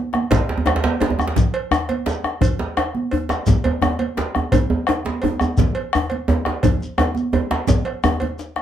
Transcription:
0.13 bombo rim medium
0.13 djembe slap medium
0.13 high conga medium
0.31 bombo low loud
0.31 cowbell medium
0.31 djembe slap loud
0.31 djembe bass medium
0.31 low conga medium
0.31 shekere soft
0.48 djembe slap soft
0.48 djembe slap medium
0.58 djembe tone medium
0.66 bombo rim medium
0.66 cowbell medium
0.66 djembe slap medium
0.66 djembe tone medium
0.76 djembe slap medium
0.84 djembe slap loud
0.84 high conga medium
1.00 bombo rim soft
1.00 cowbell soft
1.00 djembe slap medium
1.00 djembe bass medium
1.10 djembe tone medium
1.19 bombo rim medium
1.19 djembe tone medium
1.19 high conga soft
1.19 djembe tone soft
1.19 shekere soft
1.27 djembe slap medium
1.36 bombo low loud
1.36 djembe slap medium
1.36 low conga medium
1.36 shekere medium
1.54 cowbell medium
1.54 djembe slap soft
1.71 bombo rim loud
1.71 djembe tone medium
1.71 high conga soft
1.71 djembe bass medium
1.71 shekere soft
1.89 cowbell medium
1.89 high conga medium
2.06 djembe slap medium
2.06 high conga soft
2.06 shekere soft
2.24 bombo rim medium
2.24 djembe tone medium
2.41 bombo low medium
2.41 cowbell medium
2.41 djembe bass medium
2.41 low conga medium
2.41 shekere medium
2.59 djembe slap soft
2.59 djembe slap medium
2.77 bombo rim medium
2.77 cowbell medium
2.77 djembe slap medium
2.77 djembe tone medium
2.95 high conga medium
3.11 bombo rim soft
3.11 cowbell medium
3.11 djembe bass medium
3.29 bombo rim medium
3.29 djembe slap medium
3.29 high conga soft
3.29 djembe tone medium
3.29 shekere soft
3.46 bombo low loud
3.46 djembe slap medium
3.46 djembe tone medium
3.46 low conga medium
3.46 shekere medium
3.64 cowbell medium
3.64 djembe tone medium
3.82 bombo rim medium
3.82 djembe tone medium
3.82 high conga soft
3.82 djembe bass medium
3.82 shekere soft
3.99 cowbell soft
3.99 high conga medium
4.17 djembe slap medium
4.17 high conga soft
4.17 shekere soft
4.35 bombo rim medium
4.35 djembe tone medium
4.52 bombo low loud
4.52 cowbell medium
4.52 djembe tone medium
4.52 low conga medium
4.52 djembe bass medium
4.52 shekere soft
4.70 djembe slap soft
4.70 djembe tone medium
4.87 bombo rim medium
4.87 cowbell soft
4.87 djembe slap medium
4.87 djembe tone medium
5.05 djembe slap medium
5.05 high conga medium
5.22 bombo rim soft
5.22 cowbell soft
5.22 djembe tone medium
5.22 djembe bass medium
5.40 bombo rim medium
5.40 djembe tone medium
5.40 high conga soft
5.40 shekere soft
5.42 djembe tone medium
5.57 bombo low loud
5.57 djembe slap medium
5.57 djembe tone medium
5.57 low conga medium
5.57 shekere medium
5.75 cowbell soft
5.75 djembe slap soft
5.93 bombo rim loud
5.93 high conga soft
5.93 djembe tone medium
5.93 djembe bass medium
5.93 shekere soft
6.10 cowbell soft
6.10 high conga medium
6.28 djembe slap medium
6.28 djembe tone loud
6.28 high conga soft
6.28 shekere soft
6.45 bombo rim medium
6.45 djembe slap medium
6.45 djembe tone soft
6.63 bombo low loud
6.63 cowbell soft
6.63 djembe tone medium
6.63 low conga medium
6.63 djembe bass medium
6.63 shekere soft
6.80 high conga soft
6.80 shekere soft
6.98 bombo rim medium
6.98 cowbell soft
6.98 djembe slap medium
6.98 djembe tone medium
6.98 shekere soft
7.15 djembe slap soft
7.15 high conga medium
7.15 shekere soft
7.32 bombo rim soft
7.32 cowbell soft
7.32 djembe slap soft
7.32 high conga soft
7.32 djembe tone loud
7.32 djembe bass medium
7.51 bombo rim medium
7.51 djembe slap medium
7.51 djembe tone medium
7.67 bombo rim soft
7.67 bombo low loud
7.67 djembe slap medium
7.67 djembe tone medium
7.67 low conga medium
7.67 shekere medium
7.85 bombo rim soft
7.85 cowbell soft
8.03 bombo rim loud
8.03 djembe tone loud
8.03 djembe tone medium
8.03 djembe bass medium
8.03 shekere soft
8.20 cowbell soft
8.20 high conga medium
8.20 djembe bass soft
8.39 djembe slap medium
8.39 shekere soft
8.56 bombo rim medium
8.56 djembe slap medium
8.56 high conga soft

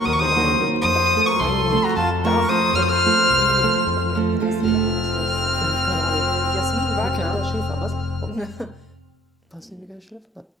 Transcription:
0.05 0.53 D#2 loud
0.05 0.14 A#4 medium
0.05 0.14 D#6 loud
0.13 0.22 A#4 medium
0.13 0.21 C#6 medium
0.19 0.65 C5 medium
0.19 0.64 D#6 loud
0.35 0.55 F#3 medium
0.35 0.55 A#3 medium
0.35 0.55 D#4 medium
0.35 0.56 F#4 medium
0.35 0.56 A#4 medium
0.59 0.79 F#3 medium
0.59 0.79 A#3 medium
0.59 0.80 D#4 medium
0.59 0.80 F#4 medium
0.59 0.80 A#4 medium
0.82 1.18 F2 medium
0.82 1.30 C5 loud
0.82 1.27 D#6 loud
1.14 1.35 F3 medium
1.14 1.36 A3 medium
1.14 1.36 C4 medium
1.14 1.36 F4 medium
1.14 1.36 A4 medium
1.26 1.42 A#4 medium
1.26 1.41 C#6 loud
1.39 1.74 C2 loud
1.39 1.86 A4 loud
1.39 1.86 C6 loud
1.71 1.92 F3 medium
1.71 1.92 A3 medium
1.71 1.92 C4 medium
1.71 1.92 F4 medium
1.71 1.93 A4 medium
1.84 1.97 F#4 medium
1.84 1.95 A#5 medium
1.96 2.43 F2 loud
1.96 2.10 F4 medium
1.96 2.09 A5 loud
2.24 2.44 F3 medium
2.24 2.44 A3 medium
2.24 2.45 C4 medium
2.24 2.45 F4 medium
2.24 2.45 A4 medium
2.24 2.50 A#4 loud
2.24 2.50 C#6 loud
2.49 2.69 F3 medium
2.49 2.69 A3 medium
2.49 2.70 C4 medium
2.49 2.70 F4 medium
2.49 2.70 A4 medium
2.49 2.76 C5 medium
2.49 2.77 D#6 loud
2.74 3.07 F2 medium
2.74 2.84 C5 loud
2.74 2.84 F6 loud
2.82 2.90 C5 medium
2.82 2.90 D#6 medium
2.89 4.16 C5 loud
2.89 4.15 F6 loud
3.04 3.25 F3 medium
3.04 3.26 A3 medium
3.04 3.26 C4 medium
3.04 3.26 F4 medium
3.04 3.26 A4 medium
3.30 3.64 C2 medium
3.62 3.82 F3 medium
3.62 3.83 A3 medium
3.62 3.83 C4 medium
3.62 3.83 F4 medium
3.62 3.84 A4 medium
3.87 4.33 F2 loud
4.15 4.35 F3 medium
4.15 4.35 A3 medium
4.15 4.36 C4 medium
4.15 4.36 F4 medium
4.15 4.36 A4 medium
4.40 4.60 F3 medium
4.40 4.59 A3 medium
4.40 4.60 C4 medium
4.40 4.61 F4 medium
4.40 4.61 A4 medium
4.60 8.20 A3 medium
4.60 8.23 C4 medium
4.60 8.24 C4 medium
4.64 8.25 F1 loud
4.64 8.25 F4 medium
4.64 8.28 A4 loud
4.64 8.24 F6 loud

